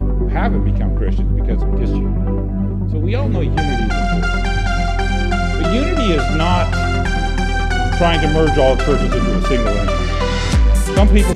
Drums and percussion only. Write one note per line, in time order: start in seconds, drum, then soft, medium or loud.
10.53 kick loud
10.53 snare soft
10.53 closed hi-hat medium
10.75 open hi-hat loud
10.86 closed hi-hat medium
10.97 kick loud
10.97 snare soft
10.97 closed hi-hat medium
11.07 closed hi-hat soft
11.18 open hi-hat loud
11.29 closed hi-hat medium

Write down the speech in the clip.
who haven't become Christians because of disunity. So we all know unity is important. But unity is not trying to merge all churches into a single entity. Some people